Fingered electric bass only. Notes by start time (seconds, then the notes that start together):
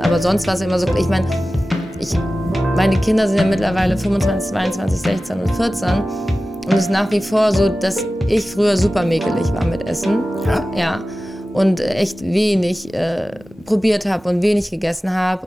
0.04 A1
0.46 F#1
0.88 F1
1.95 muted fingered electric bass stroke
2.12 A1
2.54 C2
3.38 A1
3.79 B1